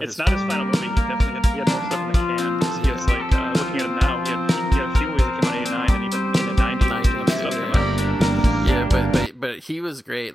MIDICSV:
0, 0, Header, 1, 5, 480
1, 0, Start_track
1, 0, Tempo, 467290
1, 279, Time_signature, 4, 2, 24, 8
1, 9513, End_track
2, 0, Start_track
2, 0, Title_t, "Clean electric guitar"
2, 0, Program_c, 0, 27
2, 275, Note_on_c, 0, 55, 69
2, 517, Note_on_c, 0, 58, 50
2, 755, Note_on_c, 0, 70, 49
2, 983, Note_off_c, 0, 58, 0
2, 995, Note_on_c, 0, 58, 53
2, 1224, Note_off_c, 0, 70, 0
2, 1236, Note_on_c, 0, 70, 58
2, 1463, Note_off_c, 0, 58, 0
2, 1476, Note_on_c, 0, 58, 52
2, 1713, Note_on_c, 0, 62, 53
2, 1956, Note_off_c, 0, 55, 0
2, 1960, Note_on_c, 0, 53, 74
2, 2005, Note_off_c, 0, 62, 0
2, 2006, Note_off_c, 0, 58, 0
2, 2007, Note_off_c, 0, 70, 0
2, 2199, Note_off_c, 0, 53, 0
2, 2203, Note_on_c, 0, 53, 74
2, 2448, Note_on_c, 0, 60, 52
2, 2680, Note_on_c, 0, 69, 59
2, 2921, Note_off_c, 0, 60, 0
2, 2925, Note_on_c, 0, 60, 51
2, 3161, Note_off_c, 0, 69, 0
2, 3173, Note_on_c, 0, 67, 62
2, 3285, Note_off_c, 0, 67, 0
2, 3285, Note_on_c, 0, 69, 45
2, 3408, Note_off_c, 0, 60, 0
2, 3412, Note_on_c, 0, 60, 57
2, 3655, Note_on_c, 0, 65, 50
2, 3884, Note_off_c, 0, 60, 0
2, 3888, Note_on_c, 0, 60, 54
2, 4120, Note_off_c, 0, 53, 0
2, 4132, Note_on_c, 0, 53, 75
2, 4171, Note_off_c, 0, 69, 0
2, 4176, Note_off_c, 0, 65, 0
2, 4371, Note_off_c, 0, 60, 0
2, 4375, Note_on_c, 0, 60, 54
2, 4612, Note_on_c, 0, 70, 57
2, 4847, Note_off_c, 0, 60, 0
2, 4851, Note_on_c, 0, 60, 50
2, 5079, Note_off_c, 0, 70, 0
2, 5092, Note_on_c, 0, 70, 64
2, 5332, Note_off_c, 0, 60, 0
2, 5336, Note_on_c, 0, 60, 56
2, 5573, Note_on_c, 0, 62, 53
2, 5803, Note_off_c, 0, 60, 0
2, 5807, Note_on_c, 0, 60, 56
2, 6046, Note_off_c, 0, 53, 0
2, 6051, Note_on_c, 0, 55, 75
2, 6092, Note_off_c, 0, 60, 0
2, 6094, Note_off_c, 0, 70, 0
2, 6095, Note_off_c, 0, 62, 0
2, 6290, Note_on_c, 0, 60, 55
2, 6527, Note_on_c, 0, 67, 55
2, 6749, Note_off_c, 0, 60, 0
2, 6762, Note_on_c, 0, 60, 53
2, 7001, Note_off_c, 0, 67, 0
2, 7005, Note_on_c, 0, 67, 58
2, 7232, Note_off_c, 0, 60, 0
2, 7244, Note_on_c, 0, 60, 54
2, 7486, Note_on_c, 0, 64, 47
2, 7709, Note_off_c, 0, 60, 0
2, 7721, Note_on_c, 0, 60, 52
2, 7945, Note_off_c, 0, 55, 0
2, 7955, Note_on_c, 0, 55, 78
2, 7958, Note_off_c, 0, 67, 0
2, 7962, Note_on_c, 0, 70, 57
2, 8009, Note_off_c, 0, 60, 0
2, 8011, Note_off_c, 0, 64, 0
2, 8200, Note_on_c, 0, 62, 54
2, 8428, Note_off_c, 0, 70, 0
2, 8440, Note_on_c, 0, 70, 60
2, 8681, Note_on_c, 0, 58, 53
2, 8915, Note_off_c, 0, 62, 0
2, 8928, Note_on_c, 0, 62, 54
2, 9151, Note_off_c, 0, 58, 0
2, 9163, Note_on_c, 0, 58, 57
2, 9388, Note_off_c, 0, 70, 0
2, 9400, Note_on_c, 0, 70, 59
2, 9513, Note_off_c, 0, 55, 0
2, 9513, Note_off_c, 0, 58, 0
2, 9513, Note_off_c, 0, 62, 0
2, 9513, Note_off_c, 0, 70, 0
2, 9513, End_track
3, 0, Start_track
3, 0, Title_t, "Clean electric guitar"
3, 0, Program_c, 1, 27
3, 7951, Note_on_c, 1, 55, 51
3, 7959, Note_on_c, 1, 58, 56
3, 7966, Note_on_c, 1, 62, 63
3, 7977, Note_on_c, 1, 67, 69
3, 8421, Note_off_c, 1, 55, 0
3, 8431, Note_off_c, 1, 58, 0
3, 8433, Note_on_c, 1, 55, 59
3, 8434, Note_off_c, 1, 62, 0
3, 8443, Note_off_c, 1, 67, 0
3, 8443, Note_on_c, 1, 58, 63
3, 8447, Note_on_c, 1, 62, 58
3, 8455, Note_on_c, 1, 67, 61
3, 8899, Note_off_c, 1, 55, 0
3, 8903, Note_off_c, 1, 58, 0
3, 8910, Note_off_c, 1, 62, 0
3, 8911, Note_on_c, 1, 55, 56
3, 8914, Note_off_c, 1, 67, 0
3, 8915, Note_on_c, 1, 58, 58
3, 8923, Note_on_c, 1, 62, 64
3, 8926, Note_on_c, 1, 67, 64
3, 9124, Note_off_c, 1, 55, 0
3, 9133, Note_off_c, 1, 58, 0
3, 9136, Note_on_c, 1, 55, 56
3, 9140, Note_off_c, 1, 62, 0
3, 9142, Note_off_c, 1, 67, 0
3, 9146, Note_on_c, 1, 58, 56
3, 9152, Note_on_c, 1, 62, 60
3, 9155, Note_on_c, 1, 67, 60
3, 9486, Note_off_c, 1, 67, 0
3, 9493, Note_off_c, 1, 62, 0
3, 9499, Note_off_c, 1, 58, 0
3, 9508, Note_off_c, 1, 55, 0
3, 9513, End_track
4, 0, Start_track
4, 0, Title_t, "Fretless electric bass"
4, 0, Program_c, 2, 35
4, 7955, Note_on_c, 2, 31, 86
4, 8350, Note_off_c, 2, 31, 0
4, 8428, Note_on_c, 2, 31, 88
4, 8629, Note_off_c, 2, 31, 0
4, 8668, Note_on_c, 2, 33, 67
4, 8911, Note_off_c, 2, 33, 0
4, 8911, Note_on_c, 2, 31, 81
4, 9111, Note_off_c, 2, 31, 0
4, 9152, Note_on_c, 2, 31, 82
4, 9352, Note_off_c, 2, 31, 0
4, 9387, Note_on_c, 2, 31, 97
4, 9513, Note_off_c, 2, 31, 0
4, 9513, End_track
5, 0, Start_track
5, 0, Title_t, "Drums"
5, 275, Note_on_c, 9, 42, 74
5, 277, Note_on_c, 9, 36, 85
5, 378, Note_off_c, 9, 42, 0
5, 380, Note_off_c, 9, 36, 0
5, 515, Note_on_c, 9, 42, 61
5, 618, Note_off_c, 9, 42, 0
5, 754, Note_on_c, 9, 42, 84
5, 757, Note_on_c, 9, 38, 91
5, 856, Note_off_c, 9, 42, 0
5, 860, Note_off_c, 9, 38, 0
5, 993, Note_on_c, 9, 42, 52
5, 994, Note_on_c, 9, 36, 67
5, 1096, Note_off_c, 9, 42, 0
5, 1097, Note_off_c, 9, 36, 0
5, 1235, Note_on_c, 9, 36, 70
5, 1239, Note_on_c, 9, 42, 68
5, 1337, Note_off_c, 9, 36, 0
5, 1342, Note_off_c, 9, 42, 0
5, 1476, Note_on_c, 9, 42, 69
5, 1479, Note_on_c, 9, 36, 78
5, 1578, Note_off_c, 9, 42, 0
5, 1582, Note_off_c, 9, 36, 0
5, 1713, Note_on_c, 9, 42, 76
5, 1718, Note_on_c, 9, 38, 80
5, 1816, Note_off_c, 9, 42, 0
5, 1820, Note_off_c, 9, 38, 0
5, 1963, Note_on_c, 9, 42, 62
5, 2065, Note_off_c, 9, 42, 0
5, 2201, Note_on_c, 9, 36, 85
5, 2204, Note_on_c, 9, 42, 81
5, 2303, Note_off_c, 9, 36, 0
5, 2306, Note_off_c, 9, 42, 0
5, 2445, Note_on_c, 9, 42, 61
5, 2548, Note_off_c, 9, 42, 0
5, 2686, Note_on_c, 9, 42, 79
5, 2690, Note_on_c, 9, 38, 91
5, 2789, Note_off_c, 9, 42, 0
5, 2793, Note_off_c, 9, 38, 0
5, 2918, Note_on_c, 9, 42, 50
5, 2919, Note_on_c, 9, 36, 69
5, 3021, Note_off_c, 9, 42, 0
5, 3022, Note_off_c, 9, 36, 0
5, 3161, Note_on_c, 9, 36, 69
5, 3163, Note_on_c, 9, 42, 72
5, 3264, Note_off_c, 9, 36, 0
5, 3266, Note_off_c, 9, 42, 0
5, 3406, Note_on_c, 9, 36, 85
5, 3407, Note_on_c, 9, 42, 73
5, 3508, Note_off_c, 9, 36, 0
5, 3509, Note_off_c, 9, 42, 0
5, 3644, Note_on_c, 9, 42, 71
5, 3648, Note_on_c, 9, 38, 89
5, 3747, Note_off_c, 9, 42, 0
5, 3751, Note_off_c, 9, 38, 0
5, 3895, Note_on_c, 9, 42, 65
5, 3997, Note_off_c, 9, 42, 0
5, 4121, Note_on_c, 9, 42, 75
5, 4126, Note_on_c, 9, 36, 88
5, 4223, Note_off_c, 9, 42, 0
5, 4229, Note_off_c, 9, 36, 0
5, 4371, Note_on_c, 9, 42, 67
5, 4473, Note_off_c, 9, 42, 0
5, 4611, Note_on_c, 9, 42, 79
5, 4615, Note_on_c, 9, 38, 92
5, 4714, Note_off_c, 9, 42, 0
5, 4718, Note_off_c, 9, 38, 0
5, 4846, Note_on_c, 9, 36, 72
5, 4852, Note_on_c, 9, 42, 57
5, 4948, Note_off_c, 9, 36, 0
5, 4954, Note_off_c, 9, 42, 0
5, 5085, Note_on_c, 9, 36, 72
5, 5089, Note_on_c, 9, 42, 70
5, 5188, Note_off_c, 9, 36, 0
5, 5192, Note_off_c, 9, 42, 0
5, 5328, Note_on_c, 9, 36, 84
5, 5331, Note_on_c, 9, 42, 72
5, 5431, Note_off_c, 9, 36, 0
5, 5434, Note_off_c, 9, 42, 0
5, 5571, Note_on_c, 9, 42, 76
5, 5575, Note_on_c, 9, 38, 95
5, 5673, Note_off_c, 9, 42, 0
5, 5678, Note_off_c, 9, 38, 0
5, 5810, Note_on_c, 9, 42, 66
5, 5912, Note_off_c, 9, 42, 0
5, 6043, Note_on_c, 9, 42, 79
5, 6044, Note_on_c, 9, 36, 93
5, 6145, Note_off_c, 9, 42, 0
5, 6147, Note_off_c, 9, 36, 0
5, 6282, Note_on_c, 9, 42, 68
5, 6385, Note_off_c, 9, 42, 0
5, 6516, Note_on_c, 9, 42, 83
5, 6520, Note_on_c, 9, 38, 92
5, 6618, Note_off_c, 9, 42, 0
5, 6622, Note_off_c, 9, 38, 0
5, 6754, Note_on_c, 9, 42, 49
5, 6757, Note_on_c, 9, 36, 74
5, 6856, Note_off_c, 9, 42, 0
5, 6860, Note_off_c, 9, 36, 0
5, 6997, Note_on_c, 9, 36, 72
5, 7000, Note_on_c, 9, 42, 69
5, 7099, Note_off_c, 9, 36, 0
5, 7103, Note_off_c, 9, 42, 0
5, 7234, Note_on_c, 9, 42, 68
5, 7238, Note_on_c, 9, 36, 83
5, 7337, Note_off_c, 9, 42, 0
5, 7341, Note_off_c, 9, 36, 0
5, 7470, Note_on_c, 9, 42, 80
5, 7474, Note_on_c, 9, 38, 96
5, 7573, Note_off_c, 9, 42, 0
5, 7577, Note_off_c, 9, 38, 0
5, 7717, Note_on_c, 9, 42, 65
5, 7820, Note_off_c, 9, 42, 0
5, 7949, Note_on_c, 9, 49, 71
5, 7954, Note_on_c, 9, 36, 100
5, 8051, Note_off_c, 9, 49, 0
5, 8057, Note_off_c, 9, 36, 0
5, 8195, Note_on_c, 9, 42, 62
5, 8298, Note_off_c, 9, 42, 0
5, 8435, Note_on_c, 9, 42, 84
5, 8439, Note_on_c, 9, 38, 95
5, 8538, Note_off_c, 9, 42, 0
5, 8541, Note_off_c, 9, 38, 0
5, 8671, Note_on_c, 9, 36, 74
5, 8674, Note_on_c, 9, 42, 53
5, 8773, Note_off_c, 9, 36, 0
5, 8776, Note_off_c, 9, 42, 0
5, 8910, Note_on_c, 9, 36, 70
5, 8915, Note_on_c, 9, 42, 67
5, 9013, Note_off_c, 9, 36, 0
5, 9017, Note_off_c, 9, 42, 0
5, 9148, Note_on_c, 9, 42, 66
5, 9151, Note_on_c, 9, 36, 87
5, 9250, Note_off_c, 9, 42, 0
5, 9254, Note_off_c, 9, 36, 0
5, 9384, Note_on_c, 9, 42, 72
5, 9389, Note_on_c, 9, 38, 97
5, 9487, Note_off_c, 9, 42, 0
5, 9491, Note_off_c, 9, 38, 0
5, 9513, End_track
0, 0, End_of_file